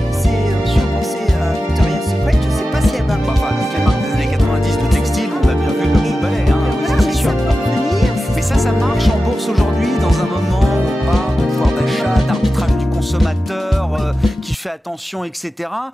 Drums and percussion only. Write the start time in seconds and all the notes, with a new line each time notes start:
0.00 open hi-hat
0.13 closed hi-hat
0.24 kick, closed hi-hat, muted conga
0.50 closed hi-hat, muted conga
0.66 closed hi-hat
0.76 kick, snare, high conga
1.02 closed hi-hat, muted conga
1.16 closed hi-hat
1.28 kick, closed hi-hat
1.54 closed hi-hat, muted conga
1.69 closed hi-hat
1.79 kick, snare, high conga
1.94 high conga
2.08 open hi-hat
2.21 closed hi-hat
2.33 kick, closed hi-hat, muted conga
2.58 closed hi-hat, muted conga
2.74 closed hi-hat
2.84 kick, snare, high conga
3.09 closed hi-hat, muted conga, low conga
3.24 snare, closed hi-hat
3.36 kick, closed hi-hat
3.62 closed hi-hat, muted conga
3.76 closed hi-hat
3.87 kick, snare, high conga
4.01 high conga
4.15 open hi-hat
4.28 closed hi-hat
4.39 kick, closed hi-hat, muted conga
4.65 closed hi-hat, muted conga
4.81 closed hi-hat
4.91 kick, snare, high conga
5.07 closed hi-hat
5.17 closed hi-hat, muted conga
5.31 closed hi-hat
5.43 kick, closed hi-hat
5.58 closed hi-hat
5.69 closed hi-hat, muted conga
5.84 closed hi-hat
5.94 kick, snare, high conga
6.09 high conga
6.22 open hi-hat
6.35 closed hi-hat
6.46 kick, closed hi-hat, muted conga
6.72 closed hi-hat
6.88 closed hi-hat
6.99 kick, snare, high conga
7.14 closed hi-hat
7.24 closed hi-hat, muted conga, low conga
7.38 closed hi-hat
7.51 kick, closed hi-hat
7.66 closed hi-hat
7.77 closed hi-hat, muted conga
7.91 closed hi-hat
8.02 kick, snare, high conga
8.16 closed hi-hat, high conga
8.30 open hi-hat
8.43 closed hi-hat
8.54 kick, closed hi-hat, muted conga
8.69 closed hi-hat
8.80 closed hi-hat, muted conga
8.96 closed hi-hat
9.06 kick, snare, high conga
9.31 closed hi-hat, muted conga
9.46 snare, closed hi-hat
9.58 kick, closed hi-hat
9.73 closed hi-hat
9.84 closed hi-hat, muted conga
9.99 closed hi-hat
10.09 kick, snare, high conga
10.23 closed hi-hat, high conga
10.37 open hi-hat
10.50 closed hi-hat
10.61 kick, closed hi-hat, muted conga
10.76 closed hi-hat
10.87 closed hi-hat, muted conga
11.03 closed hi-hat
11.13 kick, snare, high conga
11.29 closed hi-hat
11.38 closed hi-hat, muted conga, low conga
11.53 snare, closed hi-hat
11.65 kick, snare
11.90 snare, muted conga
12.16 kick, snare, high conga
12.30 snare, high conga
12.43 snare, high conga
12.58 snare
12.68 kick, closed hi-hat, muted conga
12.82 closed hi-hat
12.94 closed hi-hat, muted conga
13.10 closed hi-hat
13.20 kick, snare, high conga
13.36 closed hi-hat
13.46 closed hi-hat, muted conga
13.60 closed hi-hat
13.72 kick, closed hi-hat
13.98 closed hi-hat, muted conga
14.13 closed hi-hat
14.23 kick, snare, high conga
14.38 high conga
14.51 open hi-hat